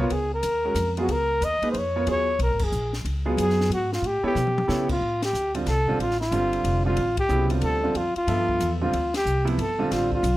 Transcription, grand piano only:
0.65 G#3 C#4 F#4 A#4
0.97 F#3 B3 F4 G#4
1.63 A#3 D#4 G#4 B4
1.96 B3 F4 A#4 C#5
2.07 F#3 B3 F4 G#4
3.26 F#3 B3 F4 G#4
4.23 B3 E4 A4 C#5
4.68 B3 E4 A4 C#5
5.55 D3 G3 C4 F4
5.88 D3 G3 C4 F4
6.32 D3 G3 C4 F4
6.85 D3 G3 C4 F4
7.29 C#3 F#3 B3 E4
7.50 D3 G3 C4 F4
7.83 D3 G3 C4 F4
8.28 F3 B3 A4 E5
8.81 D3 G3 C4 F4
9.45 C3 F3 B3 E4
9.78 D3 G3 C4 F4

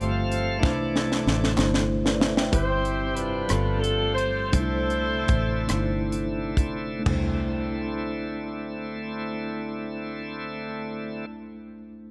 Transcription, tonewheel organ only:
Already playing: F3 A3 C4
0.11 F5
0.59 E3 A3 D4
2.52 C3 G3 C4 G4
3.49 F3 A3 C4
4.52 D3 A3 E4
7.06 D3 A3 C4 E4

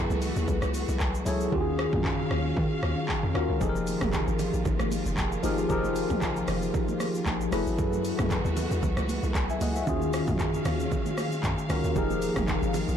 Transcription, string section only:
Already playing: E3 A3 B3 F#4
1.52 D#3 F#3 C#4 F5
3.61 F3 A#3 F4
7.52 E3 A3 B3 F#4
9.87 D#3 F#3 C#4 F5
11.96 D#3 G#3 A#3

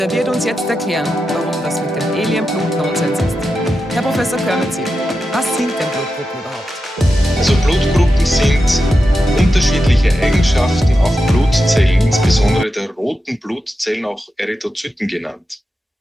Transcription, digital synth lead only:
0.10 D5
0.58 F#5
0.93 F#5
1.29 D5
1.65 F#5
2.01 D5
2.48 F#5
2.84 F#5
3.20 E5
3.55 G5
3.91 E5
4.15 E5
4.51 G5
4.86 E5
5.10 E5
5.46 G5
5.58 E5
5.94 G5
7.01 D5
7.37 F#5
7.72 D5
8.32 E5
8.56 F#5
8.91 D5
9.27 F#5
9.63 D5
10.22 E5
10.46 F#5
10.82 E5
11.17 G5
11.53 E5
12.13 F#5
12.36 G5

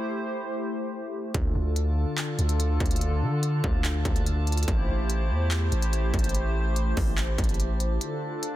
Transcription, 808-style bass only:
1.34 D2
1.55 D2
2.39 D2
2.80 D2
3.22 D3
3.64 D2
4.05 D2
4.68 A1
4.89 A1
5.30 E2
5.72 A1
6.14 A1
6.97 A1
7.38 A1

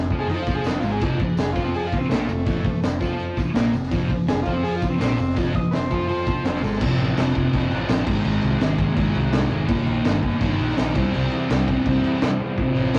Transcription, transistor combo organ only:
0.19 G#4
0.30 D#4
0.43 F4
0.55 G#4
0.66 D#4
0.80 F4
0.92 G#4
1.40 G#4
1.52 F4
1.64 C4
1.75 G#4
1.87 F4
1.98 C4
2.09 A3
4.29 G#4
4.43 F4
4.53 C4
4.63 G#4
4.76 F4
4.89 C4
5.01 C4
5.56 D#5
5.71 B4
5.75 C5
6.46 C5
6.64 A4

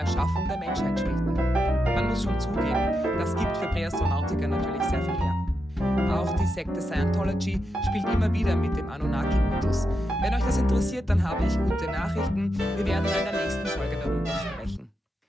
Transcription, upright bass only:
Already playing: F2
0.17 E2
0.45 D2
0.76 C2
1.05 A1
1.35 B1
1.65 C2
1.75 B1
1.85 G1
1.94 G1
2.24 A#1
2.54 C2
2.83 D2
3.13 F2
3.42 A2
3.71 G2
3.89 muted upright bass stroke
4.00 F2
4.31 E2
4.59 D2
4.89 D#2
5.18 F2
5.47 D2
5.77 C2
6.07 E2
6.36 F2
6.55 muted upright bass stroke
6.65 G#2
6.95 F2
7.24 F#2
7.54 G#2
7.83 G2
8.13 F2
8.42 E2
8.72 D2
9.01 C2
9.31 A#1
9.41 G1
9.51 D#1
9.61 F1
9.90 A1
10.19 A#1
10.49 C2
10.78 D2
11.08 F2
11.27 muted upright bass stroke
11.38 C2
11.68 D2
11.97 E2
12.26 G2
12.56 C2
12.86 E2
13.16 D2
13.34 muted upright bass stroke
13.45 C2
13.64 muted upright bass stroke
13.75 B1
14.05 A1
14.34 A#1
14.53 muted upright bass stroke
14.65 G1

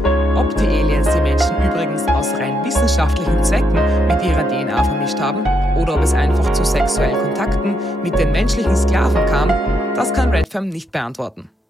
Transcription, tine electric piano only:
0.04 G#3 C#4 D#4 F4 C#5
0.55 G#3 C#4 D#4 F4 C5
0.89 G#3 C#4 D#4 F4 C5
1.05 G#3 C#4 D#4 F4 C5
1.55 G#3 C#4 D#4 F4
1.60 C#5
3.25 G#3 C#4 D#4 F4 C5
3.59 G#3 C#4 D#4 F4 C5
3.75 G#3 C#4 D#4 F4 C5
4.25 G#3 C#4 D#4
4.29 F4 C5
5.95 G#3 C#4 F4 F#4 A#4
6.28 G#3 C#4 F4 F#4 A#4
6.44 G#3 C#4 F#4 A#4
6.94 G#3 C#4 F4 F#4
7.00 A#4
8.64 G#3 C#4 F4 F#4 A#4
8.97 G#3 C#4 F4 F#4 A#4
9.14 G#3 C#4 F4 F#4 A#4
9.64 G#3 C#4 F4
9.68 F#4 A#4

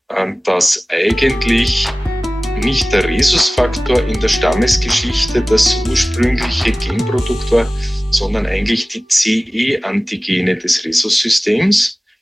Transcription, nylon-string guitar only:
1.10 A4
1.30 G4
2.05 F#4
2.23 E4
2.44 F#4
2.62 G4
2.81 F#4
3.57 E4
3.76 D4
4.15 G4
4.33 F#4
5.10 E4
5.29 D4
5.47 E4
5.66 F#4
5.86 E4
6.61 G4
7.00 A4
7.18 G4

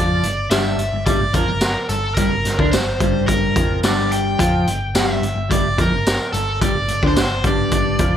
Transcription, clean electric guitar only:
Already playing: F3 F4
0.24 G2
0.51 G2 G3
0.79 G2
0.93 G2
1.06 G2 G3
1.20 G2
1.33 F2 F3
1.49 G2
1.90 G2
2.18 G2 G3
2.32 G2
2.44 G2
2.58 D3 D4
2.74 G2
3.00 G2 G3
3.57 F2 F3
3.83 G2 G3
4.38 F3 F4
4.67 G2
4.95 G2 G3
5.23 G2
5.35 G2
5.49 G2 G3
5.65 G2
5.78 F2 F3
5.92 G2
6.34 G2
6.61 G2 G3
6.74 G2
6.88 G2
7.03 D3 D4
7.17 G2
7.44 G2 G3
7.99 F2 F3

